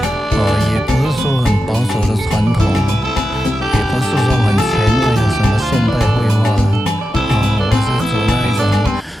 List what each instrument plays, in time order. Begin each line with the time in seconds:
Already playing: fingered electric bass E1
0.02 trombone A3, nylon-string guitar D4, tenor saxophone D4, clean electric guitar G4, cross-stick, closed hi-hat, low conga, low agogo, shekere
0.31 fingered electric bass D2, nylon-string guitar E4, clean electric guitar A4, kick, shekere
0.47 fingered electric bass D2, cross-stick, low agogo
0.60 nylon-string guitar D4, closed hi-hat, low conga, shekere
0.75 clean electric guitar G4, high conga
0.88 fingered electric bass C2, nylon-string guitar C4, clean electric guitar A4, kick, cross-stick, low agogo, shekere
1.04 fingered electric bass G#1, clean electric guitar C5, high conga
1.17 nylon-string guitar C4, clean electric guitar B4, closed hi-hat, low conga, shekere
1.45 fingered electric bass G1, clean electric guitar A4, kick, cross-stick, low conga, low agogo, shekere
1.61 fingered electric bass G2, nylon-string guitar D4
1.74 fingered electric bass G2, clean electric guitar B4, closed hi-hat, high conga, shekere
1.89 clean electric guitar G4, cross-stick, high conga, low agogo
2.03 nylon-string guitar B3, kick, high conga, shekere
2.19 fingered electric bass E1, clean electric guitar A4, high conga
2.31 nylon-string guitar D4, clean electric guitar B4, cross-stick, closed hi-hat, low conga, low agogo, shekere
2.47 clean electric guitar D5, low conga
2.60 fingered electric bass C2, trombone C4, tenor saxophone E4, nylon-string guitar E4, clean electric guitar A4, kick, shekere
2.75 fingered electric bass C2, clean electric guitar G4, cross-stick, low agogo
2.88 nylon-string guitar D4, clean electric guitar B4, closed hi-hat, shekere
3.03 trombone C4, tenor saxophone E4, clean electric guitar A4, high conga
3.16 fingered electric bass A1, nylon-string guitar C4, clean electric guitar B4, kick, cross-stick, low agogo, shekere
3.33 fingered electric bass C2, clean electric guitar A4
3.45 nylon-string guitar C4, clean electric guitar G4, closed hi-hat, low conga, shekere
3.61 trombone D4, nylon-string guitar E4, tenor saxophone G4, clean electric guitar A4
3.73 fingered electric bass G1, clean electric guitar B4, kick, cross-stick, low conga, low agogo, shekere
3.89 fingered electric bass G2, nylon-string guitar D4, clean electric guitar G4
4.01 fingered electric bass G2, trombone D4, tenor saxophone G4, clean electric guitar A4, closed hi-hat, high conga, shekere
4.17 cross-stick, high conga, low agogo
4.30 nylon-string guitar B3, clean electric guitar B4, kick, shekere
4.46 fingered electric bass C2, clean electric guitar G4
4.58 nylon-string guitar D4, trombone F4, clean electric guitar G4, tenor saxophone A4, cross-stick, closed hi-hat, low conga, low agogo, shekere
4.75 clean electric guitar B4
4.87 fingered electric bass D2, nylon-string guitar E4, clean electric guitar A4, kick, shekere
5.02 fingered electric bass D2, cross-stick, low agogo
5.15 nylon-string guitar D4, trombone E4, tenor saxophone G4, closed hi-hat, low conga, shekere
5.30 clean electric guitar G4, high conga
5.43 fingered electric bass C2, nylon-string guitar C4, clean electric guitar A4, kick, cross-stick, low agogo, shekere
5.58 fingered electric bass D2, trombone D4, tenor saxophone F4, clean electric guitar C5, high conga
5.72 nylon-string guitar C4, clean electric guitar B4, closed hi-hat, low conga, shekere
5.87 trombone B3, tenor saxophone D4, nylon-string guitar E4
6.00 fingered electric bass G1, clean electric guitar A4, kick, cross-stick, low conga, low agogo, shekere
6.16 fingered electric bass G2, nylon-string guitar D4
6.29 fingered electric bass G2, clean electric guitar B4, closed hi-hat, high conga, shekere
6.44 clean electric guitar G4, cross-stick, high conga, low agogo
6.56 nylon-string guitar B3, kick, shekere
6.73 fingered electric bass G2, clean electric guitar A4
6.85 nylon-string guitar D4, clean electric guitar B4, cross-stick, closed hi-hat, low conga, low agogo, shekere
7.01 clean electric guitar D5
7.14 fingered electric bass C2, trombone C4, nylon-string guitar E4, tenor saxophone E4, clean electric guitar A4, kick, shekere
7.29 fingered electric bass C2, clean electric guitar G4, cross-stick, low agogo
7.42 nylon-string guitar D4, clean electric guitar B4, closed hi-hat, low conga, shekere
7.57 trombone B3, tenor saxophone D4, clean electric guitar A4, high conga
7.71 fingered electric bass A1, trombone G3, tenor saxophone C4, nylon-string guitar C4, clean electric guitar B4, kick, cross-stick, low agogo, shekere
7.86 fingered electric bass A1, clean electric guitar A4, high conga
8.00 trombone B3, nylon-string guitar C4, tenor saxophone E4, closed hi-hat, low conga, shekere
8.15 nylon-string guitar E4, clean electric guitar A4
8.27 fingered electric bass G1, clean electric guitar B4, kick, cross-stick, low conga, low agogo, shekere
8.43 fingered electric bass G2, nylon-string guitar D4, clean electric guitar G4
8.56 fingered electric bass G2, trombone B3, tenor saxophone D4, clean electric guitar A4, closed hi-hat, high conga, shekere
8.72 cross-stick, high conga, low agogo
8.85 trombone G3, nylon-string guitar B3, tenor saxophone C4, clean electric guitar B4, kick, shekere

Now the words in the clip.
哦，也不是说很保守的传统，也不是说很前卫的什么现代绘画，哦，我就走那一种